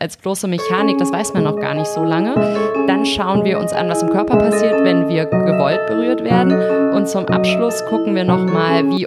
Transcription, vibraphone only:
0.58 0.84 A4 medium
0.78 1.03 C#4 soft
1.96 2.22 E4 medium
2.55 2.81 A4 medium
2.75 3.01 C#4 medium
3.94 4.19 E4 medium
4.52 4.78 A4 medium
4.72 4.98 C#4 medium
5.90 6.16 E4 medium
6.50 6.76 A4 medium
6.70 6.95 C#4 medium
7.88 8.14 E4 medium
8.48 8.73 A4 medium
8.67 8.93 C#4 medium

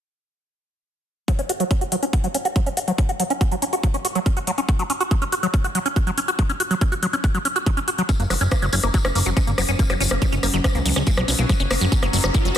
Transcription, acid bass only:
1.28 1.32 F#3 loud
1.39 1.41 C#4 loud
1.49 1.52 F#4 loud
1.60 1.64 F#3 loud
1.71 1.73 C#4 loud
1.81 1.84 F#4 loud
1.92 1.96 F#3 loud
2.03 2.05 C#4 loud
2.13 2.16 F#4 loud
2.24 2.28 F#3 loud
2.35 2.37 C#4 loud
2.45 2.48 F#4 loud
2.56 2.60 F#3 loud
2.66 2.69 C#4 loud
2.77 2.79 F#4 loud
2.88 2.92 F#3 loud
2.98 3.01 C#4 loud
3.09 3.11 F#4 loud
3.20 3.24 F#3 medium
3.30 3.33 C#4 loud
3.41 3.43 F#4 loud
3.52 3.56 F#3 loud
3.62 3.65 C#4 loud
3.73 3.75 F#4 loud
3.83 3.88 F#3 loud
3.94 3.97 C#4 loud
4.05 4.07 F#4 loud
4.15 4.19 F#3 loud
4.26 4.28 C#4 loud
4.37 4.39 F#4 loud
4.47 4.51 F#3 loud
4.58 4.60 C#4 loud
4.69 4.71 F#4 loud
4.79 4.83 F#3 loud
4.90 4.92 C#4 loud
5.00 5.03 F#4 loud
5.11 5.15 F#3 loud
5.22 5.24 C#4 loud
5.32 5.35 F#4 loud
5.43 5.47 F#3 loud
5.54 5.56 C#4 loud
5.64 5.67 F#4 loud
5.75 5.79 F#3 loud
5.86 5.88 C#4 loud
5.96 5.99 F#4 loud
6.07 6.11 F#3 loud
6.17 6.20 C#4 loud
6.28 6.31 F#4 loud
6.39 6.43 F#3 loud
6.49 6.52 C#4 loud
6.60 6.62 F#4 loud
6.71 6.75 F#3 loud
6.81 6.84 C#4 loud
6.92 6.94 F#4 loud
7.03 7.07 F#3 loud
7.13 7.16 C#4 loud
7.24 7.26 F#4 loud
7.35 7.39 F#3 loud
7.45 7.48 C#4 loud
7.56 7.58 F#4 loud
7.66 7.70 F#3 loud
7.77 7.80 C#4 loud
7.88 7.90 F#4 loud
7.98 8.02 F#3 loud
8.09 8.11 C#4 loud
8.20 8.24 A#3 medium
8.30 8.34 F#3 loud
8.41 8.43 C#4 loud
8.52 8.56 A#3 medium
8.62 8.66 F#3 loud
8.73 8.75 C#4 loud
8.83 8.87 A#3 medium
8.94 8.98 F#3 loud
9.05 9.07 C#4 loud
9.15 9.19 A#3 medium
9.26 9.30 F#3 loud
9.37 9.39 C#4 loud
9.47 9.51 A#3 medium
9.58 9.62 F#3 loud
9.69 9.71 C#4 loud
9.79 9.83 A#3 medium
9.90 9.94 F#3 loud
10.00 10.03 C#4 loud
10.11 10.15 A#3 medium
10.22 10.26 F#3 loud
10.32 10.35 C#4 loud
10.43 10.47 A#3 medium
10.54 10.58 F#3 loud
10.64 10.67 C#4 loud
10.75 10.79 A#3 medium
10.86 10.90 F#3 loud
10.96 10.99 C#4 loud
11.07 11.11 A#3 medium
11.17 11.22 F#3 loud
11.28 11.31 C#4 loud
11.39 11.43 A#3 medium
11.49 11.53 F#3 loud
11.60 11.62 C#4 loud
11.71 11.75 A#3 medium
11.81 11.85 F#3 loud
11.92 11.94 C#4 loud
12.03 12.07 A#3 medium
12.13 12.17 F#3 loud
12.24 12.26 C#4 loud
12.34 12.39 A#3 medium
12.45 12.49 F#3 loud

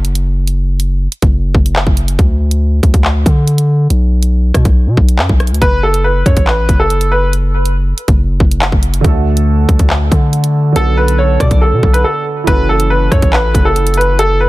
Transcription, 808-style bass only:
0.00 1.08 F#1 loud
1.22 1.53 F#1 loud
1.55 1.85 F#1 loud
1.87 2.17 F#1 loud
2.19 2.81 D2 loud
2.83 2.93 D2 loud
2.94 3.25 D2 loud
3.26 3.88 D3 loud
3.90 4.52 B1 loud
4.54 4.65 B2 loud
4.65 4.88 B1 loud
4.87 4.97 B2 loud
4.97 5.20 B1 loud
5.19 5.29 F#2 loud
5.29 5.52 B1 loud
5.51 5.61 D2 loud
5.62 6.23 F#1 loud
6.26 6.36 F#2 loud
6.37 6.68 A1 loud
6.69 7.93 F#1 loud
8.08 8.39 F#1 loud
8.40 8.71 F#1 loud
8.72 9.03 F#1 loud
9.04 9.66 D2 loud
9.69 9.79 D2 loud
9.79 10.10 D2 loud
10.12 10.73 D3 loud
10.76 11.38 B1 loud
11.40 11.50 B2 loud
11.51 11.74 B1 loud
11.72 11.83 B2 loud
11.83 12.04 B1 loud
12.47 13.09 F#1 loud
13.12 13.22 F#2 loud
13.22 13.53 A1 loud
13.55 14.48 F#1 loud

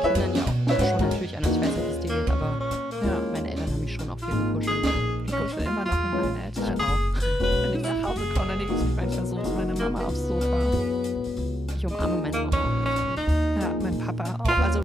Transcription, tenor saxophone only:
1.66 1.94 G#3 medium
2.09 2.30 A#3 medium
2.28 2.60 C#4 medium
2.60 2.90 C#4 medium
2.92 3.51 A#3 medium
4.22 4.51 F4 medium
4.67 4.84 G#4 loud
4.87 5.15 G#4 medium
5.32 5.54 C#4 medium
5.52 5.62 D#4 medium
5.65 5.81 F4 medium
5.85 6.42 F4 medium
6.79 7.07 G#4 medium
7.22 7.40 B4 medium
7.43 7.71 B4 medium
7.84 8.02 E4 medium
8.06 8.19 F#4 medium
8.17 8.36 G#4 medium
8.39 8.97 G#4 medium
9.36 9.64 G#3 medium
9.79 9.88 A#3 medium
10.00 11.66 B3 medium
11.89 12.19 G#3 medium
12.33 12.42 A#3 medium
12.53 12.82 C#4 medium
12.85 13.15 C#4 medium
13.17 13.77 D#4 medium
14.48 14.76 F4 medium

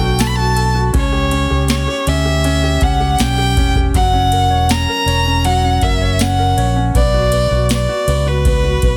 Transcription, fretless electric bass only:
0.00 0.90 B1 loud
0.94 1.47 C#2 loud
1.51 1.86 C#2 medium
2.07 2.78 D2 medium
2.82 3.17 C#2 loud
3.19 3.54 B1 loud
3.57 3.92 E1 medium
3.94 4.50 F#1 loud
4.50 4.85 E1 medium
5.06 5.77 E1 medium
5.82 6.53 F#1 loud
6.57 6.92 A#1 loud
6.95 7.47 B1 loud
7.51 7.86 B1 medium
8.07 8.78 C#2 medium
8.83 8.96 B1 medium

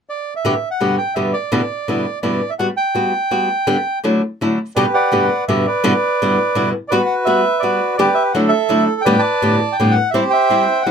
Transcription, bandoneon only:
0.10 0.34 D5 medium
0.36 0.69 E5 medium
0.71 0.96 F#5 medium
0.98 1.15 G5 medium
1.15 1.32 E5 medium
1.33 2.19 D5 medium
2.22 2.50 D5 medium
2.50 2.54 E5 medium
2.59 2.67 F#5 medium
2.77 3.99 G5 medium
4.76 5.26 G4 soft
4.76 4.93 B4 soft
4.76 4.84 D5 medium
4.94 5.44 B4 soft
4.94 5.45 D5 soft
4.94 5.44 F#5 medium
5.48 5.66 E5 medium
5.66 6.70 B4 soft
5.66 6.69 D5 medium
6.88 7.41 F#4 medium
6.88 7.26 B4 soft
6.88 6.97 D5 medium
7.06 7.14 F#5 medium
7.25 7.61 B4 medium
7.25 7.63 E5 medium
7.59 7.96 F#4 soft
7.59 7.96 B4 soft
7.59 7.94 D5 medium
7.97 8.33 G4 medium
7.97 8.32 B4 medium
7.97 8.14 D5 medium
8.14 8.23 E5 medium
8.32 8.51 A4 soft
8.32 8.41 F#5 medium
8.49 9.02 A4 medium
8.49 8.84 E5 medium
9.01 9.56 B4 medium
9.01 9.21 D5 medium
9.01 9.20 G5 medium
9.19 9.73 D5 medium
9.19 9.77 A5 medium
9.72 9.94 G5 medium
9.91 10.10 F#5 medium
10.11 10.64 G4 medium
10.11 10.19 E5 medium
10.15 10.32 C5 medium
10.30 10.83 C5 medium
10.30 10.82 E5 medium
10.30 10.86 G5 medium
10.82 10.91 F#5 medium

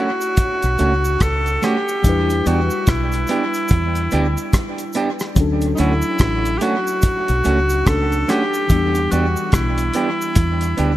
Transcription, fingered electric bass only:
0.64 0.77 B1 medium
0.81 1.16 C#2 medium
1.21 1.57 C#2 medium
2.05 2.41 E2 medium
2.47 2.68 E2 medium
2.88 3.24 B1 medium
3.72 4.08 E2 loud
4.14 4.35 D2 medium
5.37 5.73 D2 loud
5.80 6.01 D2 loud
6.20 6.57 A1 medium
7.30 7.43 B1 medium
7.46 7.82 C#2 medium
7.87 8.23 C#2 medium
8.70 9.07 E2 loud
9.13 9.34 E2 medium
9.54 9.90 B1 medium
10.37 10.73 E2 medium
10.79 10.96 D2 medium

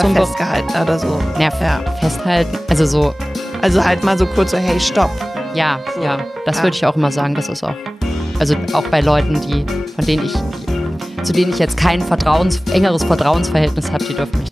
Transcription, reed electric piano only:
0.02 0.21 G#5 loud
0.20 0.34 A#5 loud
0.35 0.67 A#5 loud
0.68 0.87 G#5 loud
0.87 1.03 E5 medium
1.02 1.48 C3 medium
1.02 1.48 C#3 medium
1.02 1.48 G#3 medium
1.02 1.37 D#5 loud
1.35 1.52 F5 loud
1.53 1.84 E5 medium
1.86 2.18 F5 medium
2.19 2.54 D#5 medium
2.53 2.84 C#5 medium
3.68 4.14 C#3 medium
3.68 4.14 G#3 medium
3.68 4.14 C4 medium
4.68 4.98 C#3 medium
4.68 4.99 G#3 soft
4.68 4.99 C4 medium
4.68 4.84 A#5 loud
5.03 5.10 G#5 loud
5.20 5.36 F5 medium
5.34 5.80 C#3 medium
5.34 5.80 G#3 soft
5.34 5.81 C4 medium
5.34 5.89 D#5 loud
5.88 6.38 C#5 loud
6.36 6.98 A#4 medium
7.01 7.32 C#3 soft
7.01 7.32 G#3 soft
7.01 7.32 C4 soft
8.01 8.59 G3 medium
8.01 8.59 A#3 medium
8.01 8.59 C#4 medium
8.01 8.59 F4 medium
9.35 9.78 G3 medium
9.35 9.78 A#3 medium
9.35 9.78 C#4 medium
9.35 9.78 F4 loud
10.34 10.50 G3 loud
10.34 10.50 A#3 medium
10.34 10.50 C#4 loud
10.34 10.50 G4 loud
10.67 11.25 G3 medium
10.67 11.25 A#3 medium
10.67 11.25 C#4 medium
10.67 11.25 F4 medium
12.01 12.44 G3 medium
12.01 12.44 A#3 medium
12.01 12.44 C#4 medium
12.01 12.44 F4 loud
13.01 13.16 G3 loud
13.01 13.16 A#3 loud
13.01 13.16 C#4 medium
13.01 13.16 F4 loud
13.34 13.91 G3 medium
13.34 13.91 A#3 medium
13.34 13.91 C#4 medium
13.34 13.91 D#4 medium

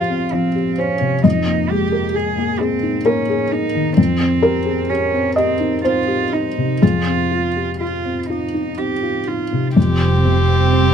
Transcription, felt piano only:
0.00 1.20 F2 soft
0.00 0.33 F3 soft
0.00 0.55 G4 soft
0.00 1.27 G#4 soft
0.00 0.78 C5 soft
0.00 1.20 F5 medium
0.10 0.47 C4 soft
0.33 0.70 F3 soft
0.55 0.92 G4 soft
0.78 1.15 C5 soft
1.00 1.24 C3 soft
1.24 3.93 F2 soft
1.24 3.01 D#5 medium
1.47 1.83 A#3 soft
1.69 2.06 G#3 soft
1.92 2.15 A#4 soft
2.14 2.51 G#4 soft
2.38 2.74 A#3 soft
2.61 2.97 G#4 soft
2.83 3.19 D#4 soft
3.06 3.43 A#3 soft
3.06 3.93 A#4 medium
3.29 3.66 G#4 soft
3.52 3.88 D#4 soft
3.75 3.98 D#3 soft
3.97 6.78 F2 soft
4.20 4.57 C4 soft
4.43 4.81 G4 soft
4.43 5.33 A#4 medium
4.66 4.89 G#4 soft
4.90 5.28 G4 soft
5.14 5.52 C4 soft
5.36 5.75 G4 soft
5.36 5.81 D#5 medium
5.60 5.99 D#4 soft
5.84 6.23 C4 soft
5.84 6.78 C5 medium
6.07 6.47 G4 soft
6.33 6.72 D#4 soft
6.57 6.82 C3 soft
6.81 9.73 F2 soft
6.81 8.74 G#4 soft
7.07 7.46 C4 soft
7.31 7.71 F4 soft
7.56 7.81 G4 soft
7.81 8.20 F4 soft
8.05 8.44 C4 soft
8.30 8.69 F4 soft
8.54 8.93 D#4 soft
8.79 9.18 C4 soft
9.03 9.42 F4 soft
9.27 9.67 D#4 soft
9.53 9.77 C3 soft
9.76 10.94 F2 soft
10.25 10.94 C3 soft
10.73 10.94 C4 soft

